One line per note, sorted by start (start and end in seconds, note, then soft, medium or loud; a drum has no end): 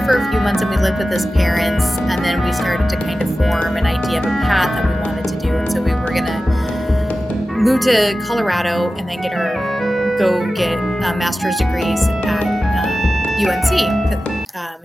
0.00 0.16 B3 loud
0.11 0.23 G#3 medium
0.11 0.24 B3 medium
0.11 0.32 C#4 loud
0.11 0.24 E4 medium
0.11 0.24 G#4 medium
0.11 davul high medium
0.23 davul high soft
0.33 0.75 B1 medium
0.33 0.56 B3 loud
0.33 davul low medium
0.53 0.65 F#3 medium
0.53 0.78 A3 medium
0.53 0.66 B3 medium
0.53 0.66 D#4 medium
0.53 0.66 F#4 medium
0.53 davul high medium
0.76 1.12 F#2 medium
0.76 1.22 G#3 loud
0.76 davul low medium
0.87 davul high soft
0.95 1.06 F#3 medium
0.95 1.07 B3 soft
0.95 1.07 D#4 medium
0.95 1.07 F#4 medium
1.15 1.26 F#3 medium
1.15 1.26 B3 medium
1.15 1.27 D#4 medium
1.15 1.27 F#4 medium
1.15 davul high medium
1.35 1.78 E2 medium
1.35 1.56 G#3 medium
1.35 davul low loud
1.57 1.68 E3 medium
1.57 1.68 G#3 medium
1.57 1.80 G#3 loud
1.57 1.69 B3 medium
1.57 1.69 E4 medium
1.57 davul high medium
1.77 2.13 B1 medium
1.77 2.21 B3 loud
1.77 davul low medium
1.88 davul high soft
1.98 2.09 E3 medium
1.98 2.10 G#3 medium
1.98 2.10 B3 medium
1.98 2.10 E4 medium
1.98 davul high medium
2.18 2.29 E3 medium
2.18 2.29 G#3 medium
2.18 2.30 B3 medium
2.18 2.40 C#4 medium
2.18 2.30 E4 medium
2.18 davul high medium
2.28 davul high soft
2.37 2.80 B1 medium
2.37 2.62 B3 loud
2.37 davul low medium
2.48 davul high soft
2.58 2.70 D#3 medium
2.58 2.70 F#3 medium
2.58 2.81 A3 loud
2.58 2.70 B3 medium
2.58 2.71 D#4 medium
2.58 davul high medium
2.69 davul high soft
2.80 3.16 F#2 medium
2.80 3.25 G#3 medium
2.80 davul low medium
2.90 davul high soft
2.98 3.11 D#3 medium
2.98 3.11 F#3 medium
2.98 3.11 B3 medium
2.98 3.11 D#4 medium
2.98 davul high medium
3.19 3.31 D#3 medium
3.19 3.31 F#3 medium
3.19 3.31 B3 medium
3.19 3.31 D#4 medium
3.19 davul high medium
3.30 davul high soft
3.38 3.82 E2 medium
3.38 3.60 G#3 loud
3.38 davul low medium
3.61 3.72 E3 medium
3.61 3.72 G#3 soft
3.61 3.84 G#3 medium
3.61 3.73 B3 medium
3.61 3.73 E4 medium
3.61 davul high medium
3.82 4.18 B1 medium
3.82 4.25 B3 medium
3.82 davul low medium
3.93 davul high soft
4.02 4.14 E3 medium
4.02 4.14 G#3 soft
4.02 4.14 B3 soft
4.02 4.14 E4 medium
4.02 davul high medium
4.20 4.32 E3 medium
4.20 4.33 G#3 medium
4.20 4.33 B3 medium
4.20 4.44 C#4 loud
4.20 4.34 E4 medium
4.20 davul high medium
4.33 davul high soft
4.41 4.84 B1 loud
4.41 4.67 B3 loud
4.41 davul low medium
4.63 4.75 D#3 medium
4.63 4.75 F#3 medium
4.63 4.87 A3 loud
4.63 4.75 B3 soft
4.63 4.76 D#4 medium
4.63 davul high medium
4.84 5.20 F#2 medium
4.84 5.31 G#3 medium
4.84 davul low medium
4.95 davul high soft
5.04 5.16 D#3 medium
5.04 5.16 F#3 medium
5.04 5.16 B3 soft
5.04 5.17 D#4 medium
5.04 davul high medium
5.24 5.35 D#3 medium
5.24 5.36 F#3 medium
5.24 5.36 B3 medium
5.24 5.36 D#4 medium
5.24 davul high medium
5.35 davul high soft
5.44 5.87 E2 loud
5.44 davul low medium
5.48 5.67 G#3 medium
5.66 5.78 E3 medium
5.66 5.78 G#3 medium
5.66 5.79 B3 medium
5.66 5.79 E4 medium
5.66 davul high medium
5.86 6.22 B1 medium
5.86 6.08 B3 medium
5.86 davul low medium
5.97 davul high soft
6.07 6.19 E3 medium
6.07 6.19 G#3 soft
6.07 6.20 B3 medium
6.07 6.29 B3 medium
6.07 6.20 E4 medium
6.07 davul high medium
6.28 6.38 E3 medium
6.28 6.50 F#3 medium
6.28 6.39 G#3 medium
6.28 6.39 B3 medium
6.28 6.39 E4 medium
6.28 davul high medium
6.38 davul high soft
6.46 6.89 E2 medium
6.46 6.55 G#3 medium
6.46 davul low loud
6.53 6.64 F#3 medium
6.63 7.31 G#3 medium
6.67 6.80 E3 medium
6.67 6.80 G#3 medium
6.67 6.80 B3 medium
6.67 6.80 E4 medium
6.67 davul high medium
6.80 davul high soft
6.88 7.25 B1 medium
6.88 davul low medium
7.00 davul high soft
7.10 7.21 E3 medium
7.10 7.21 G#3 soft
7.10 7.22 B3 medium
7.10 7.22 E4 medium
7.10 davul high medium
7.21 davul high soft
7.29 7.40 E3 medium
7.29 7.41 G#3 medium
7.29 7.41 B3 medium
7.29 7.41 E4 medium
7.29 davul high medium
7.49 7.92 E2 medium
7.49 7.57 F#4 medium
7.56 7.63 G#4 medium
7.62 7.72 F#4 medium
7.70 7.82 E3 medium
7.70 7.82 G#3 medium
7.70 7.83 B3 soft
7.70 7.83 E4 medium
7.70 7.92 G#4 medium
7.91 8.27 B1 medium
7.91 8.91 G#4 medium
8.10 8.23 E3 medium
8.10 8.23 G#3 soft
8.10 8.23 B3 soft
8.10 8.24 E4 medium
8.32 8.43 E3 medium
8.32 8.44 G#3 medium
8.32 8.44 B3 medium
8.32 8.44 E4 medium
8.52 8.94 F#2 medium
8.74 8.85 F#3 medium
8.74 8.86 A3 medium
8.74 8.86 C#4 medium
8.74 8.86 F#4 medium
8.94 9.31 C#2 medium
9.16 9.27 F#3 soft
9.16 9.27 A3 medium
9.16 9.27 C#4 medium
9.16 9.27 F#4 medium
9.16 9.37 F#5 medium
9.35 9.46 F#3 medium
9.35 9.46 A3 medium
9.35 9.47 C#4 medium
9.35 9.47 F#4 medium
9.35 9.47 E5 loud
9.46 9.57 D#5 medium
9.55 9.97 C#2 medium
9.55 9.77 C#5 loud
9.78 9.89 E3 medium
9.78 9.89 G#3 medium
9.78 9.89 C#4 medium
9.78 9.89 E4 medium
9.78 10.35 B4 loud
9.98 10.34 G#1 medium
10.19 10.29 E3 medium
10.19 10.30 G#3 medium
10.19 10.30 C#4 medium
10.19 10.31 E4 medium
10.39 10.49 E3 medium
10.39 10.49 G#3 medium
10.39 10.49 C#4 medium
10.39 10.50 E4 medium
10.39 10.46 A4 medium
10.45 10.50 B4 medium
10.49 10.52 A4 medium
10.49 10.60 A4 medium
10.57 10.99 B1 loud
10.57 11.21 G#4 medium
10.80 10.91 F#3 medium
10.80 10.91 B3 soft
10.80 10.92 D#4 medium
10.80 10.92 F#4 medium
10.99 11.36 F#2 medium
11.20 11.31 F#3 medium
11.20 11.31 B3 medium
11.20 11.32 D#4 medium
11.20 11.32 F#4 medium
11.41 11.51 F#3 medium
11.41 11.52 B3 medium
11.41 11.52 D#4 medium
11.41 11.52 F#4 medium
11.41 11.59 G#5 loud
11.59 12.01 E2 medium
11.59 11.83 F#5 medium
11.59 davul low medium
11.72 davul high soft
11.81 11.93 G#3 medium
11.81 11.93 B3 medium
11.81 11.94 E4 medium
11.81 11.94 G#4 medium
11.81 12.25 E5 loud
11.81 davul high medium
12.01 12.38 B1 medium
12.01 davul low loud
12.13 davul high soft
12.22 12.33 G#3 medium
12.22 12.34 B3 soft
12.22 12.34 E4 medium
12.22 12.34 G#4 medium
12.22 12.43 D#5 medium
12.22 davul high medium
12.41 12.53 G#3 medium
12.41 12.53 B3 medium
12.41 12.53 E4 medium
12.41 12.54 G#4 medium
12.41 davul high medium
12.45 12.62 F#5 loud
12.62 13.04 F#2 loud
12.62 12.87 G#5 loud
12.62 davul low medium
12.73 davul high soft
12.83 12.95 A3 medium
12.83 12.95 C#4 medium
12.83 12.96 F#4 medium
12.83 12.96 A4 medium
12.83 13.26 A5 loud
12.83 davul high medium
13.03 13.40 C#2 medium
13.03 davul low loud
13.15 davul high soft
13.25 13.36 A3 medium
13.25 13.36 C#4 medium
13.25 13.36 F#4 medium
13.25 13.37 A4 medium
13.25 13.48 A5 loud
13.25 davul high medium
13.44 13.55 A3 medium
13.44 13.56 C#4 medium
13.44 13.56 F#4 medium
13.44 13.56 A4 medium
13.44 13.68 F#5 loud
13.44 davul high medium
13.62 14.05 C#2 loud
13.62 davul low medium
13.66 14.07 E5 loud
13.74 davul high soft
13.86 13.97 G#3 medium
13.86 13.98 C#4 medium
13.86 13.98 E4 medium
13.86 13.98 G#4 medium
14.04 14.42 G#1 medium
14.04 davul low medium
14.25 14.37 G#3 medium
14.25 14.37 C#4 medium
14.25 14.37 E4 medium
14.25 14.38 G#4 medium
14.25 davul high medium
14.29 14.45 A5 medium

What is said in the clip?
for a few months and we lived with his parents. And then we started to kind of form an idea of a path that we wanted to do. And so we were going to move to Colorado and then get our go get uh, master's degrees at um, UNC um,